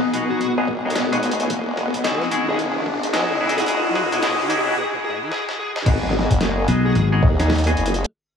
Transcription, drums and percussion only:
0.14 closed hi-hat medium
0.41 closed hi-hat soft
0.68 kick loud
0.90 closed hi-hat medium
0.95 snare loud
0.95 closed hi-hat medium
1.13 closed hi-hat medium
1.23 closed hi-hat medium
1.31 closed hi-hat medium
1.40 closed hi-hat medium
1.50 kick loud
1.50 closed hi-hat medium
1.77 snare soft
1.94 kick medium
1.94 closed hi-hat medium
2.04 snare loud
2.04 closed hi-hat medium
2.22 snare soft
2.32 closed hi-hat medium
2.59 closed hi-hat soft
2.86 kick loud
3.03 closed hi-hat medium
3.13 snare loud
3.13 closed hi-hat medium
3.49 closed hi-hat medium
3.58 closed hi-hat medium
3.60 closed hi-hat medium
3.66 closed hi-hat soft
3.68 closed hi-hat medium
3.95 snare soft
4.12 closed hi-hat medium
4.23 snare loud
4.23 closed hi-hat medium
4.40 snare soft
4.50 closed hi-hat medium
5.32 snare medium
5.49 snare medium
5.76 snare medium
5.86 kick loud
5.86 closed hi-hat medium
5.86 crash loud
6.03 snare soft
6.10 snare soft
6.19 snare soft
6.31 kick medium
6.31 closed hi-hat medium
6.41 snare loud
6.41 closed hi-hat medium
6.68 closed hi-hat medium
6.95 closed hi-hat soft
7.23 kick loud
7.40 snare soft
7.40 closed hi-hat medium
7.50 snare loud
7.50 closed hi-hat soft
7.53 closed hi-hat soft
7.55 closed hi-hat soft
7.58 closed hi-hat soft
7.58 closed hi-hat medium
7.64 closed hi-hat medium
7.67 closed hi-hat medium
7.77 closed hi-hat medium
7.86 closed hi-hat medium
7.94 closed hi-hat medium

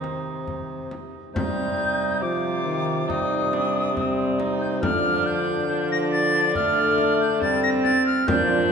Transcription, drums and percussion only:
0.04 frame drum soft
0.47 frame drum soft
0.91 frame drum soft
1.36 frame drum medium
3.10 frame drum medium
3.53 frame drum medium
3.97 frame drum medium
4.40 frame drum medium
4.83 frame drum medium
6.55 frame drum medium
6.98 frame drum medium
7.42 frame drum medium
7.85 frame drum medium
8.28 frame drum loud

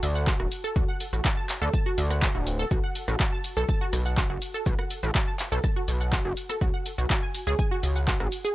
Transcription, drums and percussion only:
0.03 open hi-hat loud
0.03 shaker medium
0.15 shaker medium
0.27 kick loud
0.27 clap loud
0.27 shaker medium
0.40 cross-stick medium
0.52 open hi-hat loud
0.52 shaker medium
0.64 shaker medium
0.76 kick loud
0.76 shaker medium
1.00 open hi-hat loud
1.00 shaker medium
1.13 shaker medium
1.25 kick loud
1.25 cross-stick medium
1.25 clap loud
1.25 shaker medium
1.49 clap medium
1.49 open hi-hat loud
1.49 shaker medium
1.62 shaker medium
1.74 kick loud
1.74 shaker medium
1.98 open hi-hat loud
1.98 shaker medium
2.10 cross-stick medium
2.10 shaker medium
2.22 kick loud
2.22 clap loud
2.22 shaker medium
2.47 open hi-hat loud
2.47 shaker medium
2.59 shaker medium
2.71 kick loud
2.71 shaker medium
2.95 open hi-hat loud
2.95 shaker medium
3.08 cross-stick medium
3.08 shaker medium
3.20 kick loud
3.20 clap loud
3.20 shaker medium
3.44 open hi-hat loud
3.44 shaker medium
3.57 shaker medium
3.69 kick loud
3.69 shaker medium
3.93 cross-stick medium
3.93 open hi-hat loud
3.93 shaker medium
4.06 shaker medium
4.17 kick loud
4.17 clap loud
4.17 shaker medium
4.42 open hi-hat loud
4.42 shaker medium
4.54 shaker medium
4.66 kick loud
4.66 shaker medium
4.79 cross-stick medium
4.91 open hi-hat loud
4.91 shaker medium
5.03 shaker medium
5.15 kick loud
5.15 clap loud
5.15 shaker medium
5.39 clap medium
5.39 open hi-hat loud
5.39 shaker medium
5.52 shaker medium
5.64 kick loud
5.64 cross-stick medium
5.64 shaker medium
5.88 open hi-hat loud
5.88 shaker medium
6.01 shaker medium
6.13 kick loud
6.13 clap loud
6.13 shaker medium
6.37 open hi-hat loud
6.37 shaker medium
6.50 cross-stick medium
6.50 shaker medium
6.61 kick loud
6.61 shaker medium
6.86 open hi-hat medium
6.86 shaker medium
6.98 shaker medium
7.10 kick loud
7.10 clap loud
7.10 shaker medium
7.35 open hi-hat loud
7.35 shaker medium
7.47 shaker medium
7.59 kick loud
7.59 shaker medium
7.83 open hi-hat loud
7.83 shaker medium
7.96 shaker medium
8.08 kick loud
8.08 clap loud
8.08 shaker medium
8.20 cross-stick medium
8.32 open hi-hat loud
8.32 shaker medium
8.45 shaker medium

